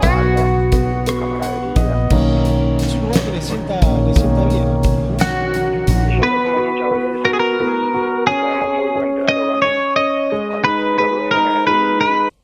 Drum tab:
CC |------|x-----|------|------|
HH |xxxxxx|-xxxxx|xxxxxx|------|
SD |--rr--|--oo--|---o--|------|
BD |o-o--o|o----o|o-o---|------|

CC |------|------|
HH |------|------|
SD |------|------|
BD |------|------|